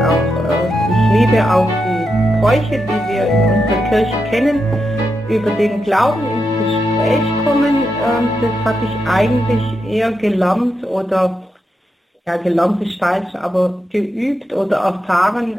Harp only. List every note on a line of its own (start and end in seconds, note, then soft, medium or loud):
0.00 0.81 E3 soft
0.00 0.84 B3 soft
0.00 0.79 D4 soft
0.00 0.88 G#4 soft
0.71 3.09 A2 soft
0.75 3.23 A3 soft
0.80 3.18 D4 soft
0.84 3.27 F#4 soft
3.10 5.89 A2 soft
3.14 5.91 B3 soft
3.19 5.94 D4 soft
3.23 5.96 G#4 soft
5.97 10.24 A2 soft
6.04 10.28 A3 soft
6.11 10.31 C#4 soft
6.18 10.35 E4 soft
6.25 10.38 A4 soft
6.32 10.42 E5 soft